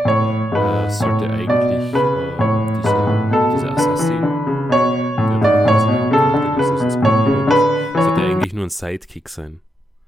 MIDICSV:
0, 0, Header, 1, 2, 480
1, 0, Start_track
1, 0, Key_signature, 3, "major"
1, 0, Tempo, 933126
1, 26, Time_signature, 3, 2, 24, 8
1, 3386, Tempo, 907716
1, 4368, End_track
2, 0, Start_track
2, 0, Title_t, "Grand piano"
2, 0, Program_c, 0, 0
2, 26, Note_on_c, 0, 45, 59
2, 41, Note_on_c, 0, 73, 86
2, 203, Note_off_c, 0, 45, 0
2, 268, Note_on_c, 0, 44, 57
2, 279, Note_off_c, 0, 73, 0
2, 284, Note_on_c, 0, 71, 81
2, 444, Note_off_c, 0, 44, 0
2, 486, Note_off_c, 0, 71, 0
2, 516, Note_on_c, 0, 45, 55
2, 526, Note_on_c, 0, 73, 73
2, 690, Note_off_c, 0, 45, 0
2, 727, Note_off_c, 0, 73, 0
2, 757, Note_on_c, 0, 47, 59
2, 769, Note_on_c, 0, 74, 82
2, 929, Note_off_c, 0, 47, 0
2, 968, Note_off_c, 0, 74, 0
2, 993, Note_on_c, 0, 49, 61
2, 1004, Note_on_c, 0, 71, 88
2, 1164, Note_off_c, 0, 49, 0
2, 1201, Note_off_c, 0, 71, 0
2, 1229, Note_on_c, 0, 45, 59
2, 1239, Note_on_c, 0, 73, 72
2, 1400, Note_off_c, 0, 45, 0
2, 1462, Note_on_c, 0, 44, 62
2, 1471, Note_off_c, 0, 73, 0
2, 1472, Note_on_c, 0, 71, 85
2, 1578, Note_off_c, 0, 44, 0
2, 1579, Note_on_c, 0, 45, 54
2, 1696, Note_off_c, 0, 45, 0
2, 1699, Note_on_c, 0, 47, 60
2, 1707, Note_off_c, 0, 71, 0
2, 1713, Note_on_c, 0, 69, 86
2, 1815, Note_off_c, 0, 47, 0
2, 1818, Note_on_c, 0, 49, 54
2, 1934, Note_off_c, 0, 49, 0
2, 1939, Note_on_c, 0, 50, 61
2, 1948, Note_off_c, 0, 69, 0
2, 1948, Note_on_c, 0, 71, 82
2, 2053, Note_on_c, 0, 52, 63
2, 2055, Note_off_c, 0, 50, 0
2, 2172, Note_off_c, 0, 52, 0
2, 2175, Note_on_c, 0, 50, 59
2, 2292, Note_off_c, 0, 50, 0
2, 2298, Note_on_c, 0, 49, 61
2, 2414, Note_off_c, 0, 49, 0
2, 2414, Note_on_c, 0, 47, 65
2, 2425, Note_off_c, 0, 71, 0
2, 2429, Note_on_c, 0, 73, 103
2, 2592, Note_off_c, 0, 47, 0
2, 2663, Note_on_c, 0, 45, 64
2, 2737, Note_off_c, 0, 73, 0
2, 2780, Note_off_c, 0, 45, 0
2, 2785, Note_on_c, 0, 44, 60
2, 2800, Note_on_c, 0, 74, 93
2, 2902, Note_off_c, 0, 44, 0
2, 2907, Note_on_c, 0, 45, 64
2, 2916, Note_off_c, 0, 74, 0
2, 2921, Note_on_c, 0, 73, 97
2, 3023, Note_off_c, 0, 45, 0
2, 3024, Note_on_c, 0, 47, 67
2, 3121, Note_off_c, 0, 73, 0
2, 3141, Note_off_c, 0, 47, 0
2, 3142, Note_on_c, 0, 49, 69
2, 3154, Note_on_c, 0, 69, 97
2, 3259, Note_off_c, 0, 49, 0
2, 3260, Note_on_c, 0, 50, 62
2, 3354, Note_off_c, 0, 69, 0
2, 3377, Note_off_c, 0, 50, 0
2, 3378, Note_on_c, 0, 49, 65
2, 3391, Note_on_c, 0, 71, 83
2, 3498, Note_off_c, 0, 49, 0
2, 3501, Note_on_c, 0, 47, 65
2, 3596, Note_off_c, 0, 71, 0
2, 3619, Note_on_c, 0, 45, 69
2, 3620, Note_off_c, 0, 47, 0
2, 3632, Note_on_c, 0, 73, 96
2, 3739, Note_off_c, 0, 45, 0
2, 3745, Note_on_c, 0, 49, 72
2, 3857, Note_on_c, 0, 50, 71
2, 3862, Note_off_c, 0, 49, 0
2, 3872, Note_off_c, 0, 73, 0
2, 3874, Note_on_c, 0, 71, 107
2, 4034, Note_off_c, 0, 50, 0
2, 4107, Note_on_c, 0, 52, 73
2, 4111, Note_off_c, 0, 71, 0
2, 4122, Note_on_c, 0, 73, 85
2, 4221, Note_off_c, 0, 52, 0
2, 4226, Note_on_c, 0, 54, 67
2, 4320, Note_off_c, 0, 73, 0
2, 4341, Note_off_c, 0, 54, 0
2, 4368, End_track
0, 0, End_of_file